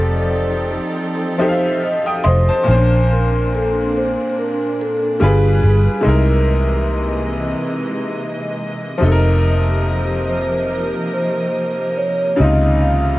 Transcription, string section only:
0.00 2.64 F3 medium
0.00 2.64 C4 medium
0.00 2.63 D#4 medium
0.00 2.64 G4 medium
0.00 2.64 A4 medium
2.67 5.18 A#3 medium
2.67 5.18 C4 medium
2.67 6.02 D4 medium
5.21 6.05 G3 medium
5.21 6.05 F4 medium
5.21 6.04 G#4 medium
5.21 6.05 B4 medium
6.05 8.98 C3 medium
6.05 8.98 E3 medium
6.05 8.98 G#3 medium
6.05 8.98 A#3 medium
6.05 12.35 D#5 medium
9.01 12.36 F3 medium
9.01 13.18 A#3 medium
9.01 12.36 G4 medium
9.01 12.36 A#4 medium
12.39 13.18 D#3 medium
12.39 13.18 G#3 medium
12.39 13.18 D#4 medium
12.39 13.18 F4 medium

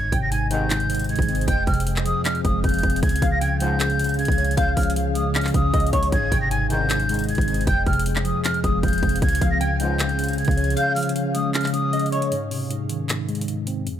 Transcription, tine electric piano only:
0.00 0.31 G#2 loud
0.12 1.09 C3 medium
0.32 0.69 G#2 medium
0.51 1.48 D#3 medium
0.70 1.09 G#2 medium
0.90 1.48 G#3 medium
1.10 1.48 G#2 medium
1.29 1.48 C4 medium
1.48 1.86 F2 loud
1.67 2.64 C3 medium
1.87 2.24 F2 medium
2.06 3.03 F3 medium
2.25 2.63 F2 medium
2.45 3.03 G#3 medium
2.64 3.03 F2 medium
2.84 3.03 C4 medium
3.03 3.40 C#3 loud
3.23 4.19 F3 medium
3.42 3.79 C#3 medium
3.61 4.58 G#3 medium
3.80 4.17 C#3 medium
3.99 4.96 C#4 medium
4.19 4.56 C#3 medium
4.38 5.35 C#5 medium
4.57 4.95 C#3 loud
4.77 5.74 F3 medium
4.96 5.34 C#3 medium
5.16 6.13 G#3 medium
5.35 5.73 C#3 medium
5.54 6.12 C#4 medium
5.74 6.12 C#3 medium
5.93 6.12 C#5 medium
6.12 6.50 G#2 loud
6.32 7.29 C3 medium
6.51 6.88 G#2 medium
6.70 7.67 D#3 medium
6.90 7.28 G#2 medium
7.09 7.67 G#3 medium
7.29 7.68 G#2 medium
7.48 7.67 C4 medium
7.68 8.05 F2 loud
7.86 8.83 C3 medium
8.06 8.43 F2 medium
8.25 9.22 F3 medium
8.45 8.82 F2 medium
8.64 9.22 G#3 medium
8.83 9.22 F2 medium
9.03 9.22 C4 medium
9.22 9.60 C#3 medium
9.42 10.38 F3 medium
9.61 9.98 C#3 medium
9.80 10.77 G#3 medium
9.99 10.37 C#3 medium
10.18 11.15 C#4 medium
10.38 10.76 C#3 medium
10.57 11.54 C#5 medium
10.77 11.14 C#3 loud
10.97 11.93 F3 medium
11.16 11.53 C#3 medium
11.35 12.32 G#3 medium
11.55 11.92 C#3 medium
11.73 12.32 C#4 medium
11.93 12.32 C#3 medium
12.12 12.32 C#5 medium
12.32 12.69 G#2 medium
12.51 13.48 C3 medium
12.71 13.08 G#2 medium
12.90 13.87 D#3 medium
13.09 13.47 G#2 medium
13.28 13.87 G#3 medium
13.48 13.87 G#2 medium
13.67 13.87 C4 medium
13.87 13.99 F2 medium

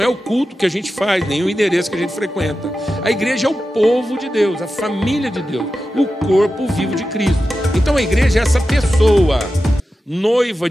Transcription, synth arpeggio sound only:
0.02 0.07 A4 medium
0.26 0.31 D4 medium
0.60 0.67 A4 medium
0.84 0.90 D4 medium
1.21 1.26 A4 medium
1.45 1.50 D4 medium
1.79 1.86 A4 medium
2.03 2.09 D4 medium
2.41 2.45 A4 medium
2.64 2.69 D4 medium
2.98 3.05 A4 medium
3.22 3.28 D4 medium
3.59 3.64 A4 medium
3.83 3.88 D4 medium
4.17 4.24 A4 medium
4.41 4.47 D4 medium
4.78 4.83 A4 medium
5.02 5.07 D4 medium
5.36 5.43 A4 medium
5.60 5.67 D4 medium
5.98 6.02 A4 medium
6.21 6.26 D4 medium
6.69 6.72 D4 medium
6.79 6.86 C4 loud
6.93 7.00 E4 loud
7.27 7.33 D4 medium
7.64 7.69 A4 medium
7.88 7.93 D4 medium
8.22 8.28 A4 medium
8.46 8.52 D4 medium
8.83 8.88 A4 medium
9.07 9.12 D4 medium
9.41 9.47 A4 medium
9.65 9.71 D4 medium

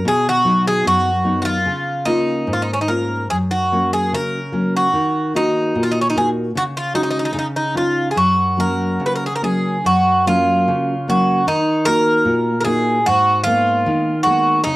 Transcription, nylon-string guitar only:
0.05 0.82 B2 medium
0.45 1.09 F#3 soft
0.45 1.09 B3 soft
0.45 1.09 D#4 medium
0.85 1.63 F#2 medium
1.24 1.56 F#3 soft
1.24 1.57 B3 soft
1.24 1.57 D#4 soft
1.66 2.44 C#3 medium
2.06 2.72 A#3 soft
2.06 2.72 C#4 soft
2.06 2.72 F4 soft
2.47 3.28 G#2 medium
2.88 3.22 A#3 soft
2.88 3.22 C#4 soft
2.88 3.22 F4 soft
3.31 4.10 F#2 medium
3.72 4.37 F#3 soft
3.72 4.37 A#3 soft
3.72 4.37 C#4 soft
4.12 4.91 C#3 medium
4.52 4.85 F#3 soft
4.52 4.85 A#3 soft
4.52 4.86 C#4 soft
4.93 5.73 D#3 medium
5.34 5.99 A#3 soft
5.34 6.00 D#4 soft
5.34 6.00 F#4 soft
5.75 6.53 A#2 medium
6.15 6.47 A#3 soft
6.15 6.48 D#4 soft
6.15 6.48 F#4 soft
6.55 7.33 C#3 medium
6.94 7.26 G#3 soft
6.94 7.27 C#4 soft
6.94 7.27 F#4 soft
7.34 8.13 C#3 medium
7.75 8.07 C#4 soft
7.75 8.08 D#4 soft
7.75 8.08 F4 soft
8.16 8.97 F#2 medium
8.57 9.25 F#3 soft
8.57 9.26 A#3 soft
8.57 9.26 C#4 soft
9.00 9.82 C#3 medium
9.42 9.76 F#3 soft
9.42 9.76 A#3 soft
9.42 9.76 C#4 soft
9.85 10.66 F#2 medium
10.26 10.92 F#3 soft
10.26 10.92 A#3 soft
10.26 10.92 C#4 soft
10.68 11.45 C#3 medium
11.08 11.40 F#3 soft
11.08 11.40 A#3 soft
11.08 11.40 C#4 soft
11.47 12.23 D#3 medium
11.86 12.50 A#3 soft
11.86 12.50 D#4 soft
11.86 12.51 F#4 soft
12.25 13.03 A#2 medium
12.65 12.97 A#3 soft
12.65 12.98 D#4 soft
12.65 12.98 F#4 soft
13.07 13.84 G#2 medium
13.46 14.09 G#3 soft
13.46 14.10 A#3 soft
13.46 14.10 B3 medium
13.86 14.64 D#3 medium
14.26 14.58 G#3 soft
14.26 14.58 A#3 soft
14.26 14.59 B3 soft
14.66 14.75 C#3 medium

